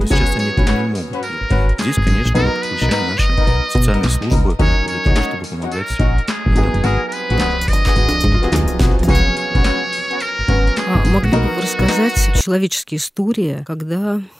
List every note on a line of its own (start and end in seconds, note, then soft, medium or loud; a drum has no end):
0.01 closed hi-hat medium
0.10 0.24 C#2 loud
0.10 2.31 F#3 medium
0.10 2.31 B3 medium
0.10 0.28 C#4 loud
0.10 2.32 C#4 medium
0.10 0.28 F#4 medium
0.10 2.32 G#4 medium
0.10 0.28 B4 loud
0.10 0.37 C#5 loud
0.10 kick loud
0.10 closed hi-hat medium
0.10 tambourine medium
0.39 0.91 C#5 loud
0.39 closed hi-hat medium
0.39 tambourine medium
0.57 0.64 B1 medium
0.57 0.66 C#4 medium
0.57 0.66 F#4 medium
0.57 0.66 B4 medium
0.57 kick loud
0.57 closed hi-hat medium
0.67 0.84 C#4 medium
0.67 0.84 F#4 medium
0.67 0.84 B4 medium
0.67 snare loud
0.67 clap loud
0.67 closed hi-hat medium
0.67 tambourine loud
0.95 open hi-hat medium
0.95 tambourine medium
1.13 1.22 C#4 medium
1.13 1.22 F#4 medium
1.13 1.22 B4 medium
1.13 closed hi-hat medium
1.23 1.75 A#4 loud
1.23 closed hi-hat medium
1.23 tambourine medium
1.41 1.45 G#1 soft
1.51 1.71 G#1 medium
1.51 1.68 C#4 medium
1.51 1.68 F#4 medium
1.51 1.68 B4 medium
1.51 kick loud
1.51 closed hi-hat medium
1.69 closed hi-hat medium
1.75 1.81 A#4 medium
1.75 closed hi-hat medium
1.79 2.34 G#4 loud
1.79 snare loud
1.79 clap medium
1.79 tambourine medium
1.97 2.04 G#1 medium
1.97 kick medium
2.07 2.20 G#1 loud
2.07 closed hi-hat medium
2.07 tambourine medium
2.26 2.33 A#1 medium
2.26 closed hi-hat medium
2.34 2.48 B1 loud
2.34 4.55 F#3 medium
2.34 2.52 B3 loud
2.34 4.55 B3 medium
2.34 2.52 D#4 medium
2.34 4.56 D#4 medium
2.34 2.64 A#4 loud
2.34 2.52 A#4 loud
2.34 4.56 B4 medium
2.34 closed hi-hat medium
2.34 tambourine medium
2.62 3.20 B4 loud
2.62 closed hi-hat medium
2.62 tambourine medium
2.81 2.89 B1 medium
2.81 2.90 B3 medium
2.81 2.90 D#4 medium
2.81 2.90 A#4 medium
2.81 closed hi-hat medium
2.91 3.08 B3 medium
2.91 3.08 D#4 medium
2.91 3.08 A#4 medium
2.91 snare loud
2.91 clap loud
2.91 closed hi-hat medium
2.91 tambourine medium
3.19 4.31 D#5 loud
3.19 kick medium
3.19 closed hi-hat medium
3.19 tambourine medium
3.37 3.46 B3 medium
3.37 3.46 D#4 medium
3.37 3.46 A#4 medium
3.37 kick medium
3.37 closed hi-hat medium
3.47 3.61 B1 medium
3.47 3.64 B3 medium
3.47 3.64 D#4 medium
3.47 3.64 A#4 medium
3.47 closed hi-hat medium
3.47 tambourine medium
3.75 3.89 B2 loud
3.75 kick medium
3.75 closed hi-hat medium
3.93 4.02 B3 medium
3.93 4.02 D#4 medium
3.93 4.02 A#4 medium
3.93 closed hi-hat medium
4.03 4.17 B1 medium
4.03 snare loud
4.03 clap medium
4.03 closed hi-hat medium
4.03 tambourine medium
4.22 snare medium
4.31 4.45 C#2 loud
4.31 4.48 B3 medium
4.31 4.48 D#4 medium
4.31 4.48 A#4 medium
4.31 kick medium
4.31 open hi-hat medium
4.31 tambourine medium
4.50 closed hi-hat medium
4.59 4.73 D#2 loud
4.59 6.52 F#3 medium
4.59 4.76 C#4 loud
4.59 6.52 C#4 medium
4.59 4.76 D#4 medium
4.59 6.52 D#4 medium
4.59 4.76 F#4 loud
4.59 6.53 A#4 medium
4.59 4.86 C#5 loud
4.59 kick loud
4.59 closed hi-hat medium
4.59 tambourine medium
4.88 5.40 C#5 loud
4.88 closed hi-hat medium
4.88 tambourine medium
5.06 5.13 C#2 medium
5.06 5.14 C#4 medium
5.06 5.15 D#4 medium
5.06 5.15 F#4 medium
5.06 kick loud
5.06 closed hi-hat medium
5.15 5.32 C#4 medium
5.15 5.32 D#4 medium
5.15 5.32 F#4 medium
5.15 snare loud
5.15 clap loud
5.15 closed hi-hat medium
5.15 tambourine loud
5.44 open hi-hat medium
5.44 tambourine medium
5.62 5.71 C#4 medium
5.62 5.71 D#4 medium
5.62 5.71 F#4 medium
5.62 closed hi-hat medium
5.72 6.30 A#4 loud
5.72 closed hi-hat medium
5.72 tambourine medium
5.90 5.94 A#1 soft
5.99 6.20 A#1 loud
5.99 6.16 C#4 medium
5.99 6.16 D#4 medium
5.99 6.17 F#4 medium
5.99 kick medium
5.99 closed hi-hat medium
6.18 closed hi-hat medium
6.28 6.86 G#4 loud
6.28 snare loud
6.28 clap loud
6.28 closed hi-hat medium
6.28 tambourine medium
6.46 6.53 A#1 medium
6.46 kick medium
6.55 6.69 G#1 loud
6.55 8.48 F#3 medium
6.55 8.48 B3 medium
6.55 8.49 D#4 medium
6.55 8.49 G#4 medium
6.55 closed hi-hat medium
6.55 tambourine medium
6.74 6.81 F#1 medium
6.74 closed hi-hat medium
6.84 6.97 G#1 loud
6.84 7.00 B3 loud
6.84 7.01 F#4 medium
6.84 7.01 G#4 loud
6.84 7.07 A#4 loud
6.84 closed hi-hat medium
6.84 tambourine medium
7.08 7.14 A#4 medium
7.12 7.70 B4 loud
7.12 closed hi-hat medium
7.12 tambourine medium
7.30 7.37 A#1 medium
7.30 7.39 B3 medium
7.30 7.39 F#4 medium
7.30 7.39 G#4 medium
7.30 closed hi-hat medium
7.40 7.56 B3 medium
7.40 7.57 F#4 medium
7.40 7.57 G#4 medium
7.40 snare loud
7.40 clap loud
7.40 closed hi-hat medium
7.40 tambourine loud
7.68 8.80 D#5 loud
7.68 kick medium
7.68 open hi-hat medium
7.68 tambourine medium
7.86 7.95 B3 medium
7.86 7.95 F#4 medium
7.86 7.95 G#4 medium
7.86 kick loud
7.86 closed hi-hat medium
7.96 8.10 G#1 medium
7.96 8.13 B3 medium
7.96 8.13 F#4 medium
7.96 8.13 G#4 medium
7.96 closed hi-hat medium
7.96 tambourine medium
8.24 8.37 G#2 loud
8.24 kick loud
8.24 closed hi-hat medium
8.42 8.51 B3 medium
8.42 8.51 F#4 medium
8.42 8.51 G#4 medium
8.42 closed hi-hat medium
8.52 8.66 D#2 loud
8.52 9.06 F#3 medium
8.52 9.07 B3 medium
8.52 9.09 D#4 medium
8.52 9.08 G#4 medium
8.52 snare loud
8.52 clap medium
8.52 closed hi-hat medium
8.52 tambourine loud
8.80 8.94 B1 loud
8.80 8.97 B3 medium
8.80 8.97 F#4 medium
8.80 8.97 G#4 medium
8.80 kick loud
8.80 closed hi-hat medium
8.80 tambourine medium
8.99 closed hi-hat medium
9.07 9.22 C#2 loud
9.07 10.45 F#3 medium
9.07 10.45 B3 medium
9.07 9.25 B3 loud
9.07 9.25 C#4 medium
9.07 10.46 C#4 medium
9.07 9.25 F#4 loud
9.07 10.46 G#4 medium
9.07 9.35 C#5 loud
9.07 kick loud
9.07 closed hi-hat medium
9.07 tambourine medium
9.37 10.23 C#5 loud
9.37 closed hi-hat medium
9.37 tambourine medium
9.55 9.62 B1 medium
9.55 9.63 B3 medium
9.55 9.63 C#4 medium
9.55 9.64 F#4 medium
9.55 kick loud
9.55 closed hi-hat medium
9.64 9.81 B3 medium
9.64 9.81 C#4 medium
9.64 9.81 F#4 medium
9.64 snare loud
9.64 clap loud
9.64 closed hi-hat medium
9.64 tambourine medium
9.93 open hi-hat medium
9.93 tambourine medium
10.11 10.19 B3 medium
10.11 10.19 C#4 medium
10.11 10.20 F#4 medium
10.11 closed hi-hat medium
10.20 10.79 A#4 loud
10.20 closed hi-hat medium
10.20 tambourine medium
10.39 10.43 G#1 medium
10.48 10.69 G#1 medium
10.48 11.30 F#3 soft
10.48 10.65 B3 medium
10.48 11.31 B3 soft
10.48 10.65 C#4 medium
10.48 11.33 C#4 soft
10.48 10.65 F#4 medium
10.48 11.33 B4 medium
10.48 kick loud
10.48 closed hi-hat medium
10.67 closed hi-hat medium
10.76 11.25 G#4 loud
10.76 snare loud
10.76 clap medium
10.76 closed hi-hat medium
10.76 tambourine medium
10.95 11.02 G#1 medium
10.95 kick medium
11.05 11.18 G#1 loud
11.05 closed hi-hat medium
11.05 tambourine medium
11.23 11.30 A#1 medium
11.23 12.41 F#4 medium
11.23 closed hi-hat medium
11.32 11.46 B1 loud
11.32 12.41 F#3 medium
11.32 11.49 B3 loud
11.32 12.41 B3 medium
11.32 11.49 D#4 medium
11.32 12.41 D#4 medium
11.32 11.49 A#4 loud
11.32 12.41 A#4 medium
11.32 closed hi-hat medium
11.32 tambourine medium
11.61 closed hi-hat medium
11.61 tambourine medium
11.79 11.86 B1 medium
11.79 11.87 B3 medium
11.79 11.87 D#4 medium
11.79 11.88 A#4 medium
11.79 closed hi-hat medium
11.88 12.05 B3 medium
11.88 12.05 D#4 medium
11.88 12.05 A#4 medium
11.88 snare loud
11.88 clap loud
11.88 closed hi-hat medium
11.88 tambourine medium
12.16 kick loud
12.16 closed hi-hat medium
12.16 tambourine medium
12.35 12.41 B3 medium
12.35 12.41 D#4 medium
12.35 12.41 A#4 medium
12.35 kick loud
12.35 closed hi-hat medium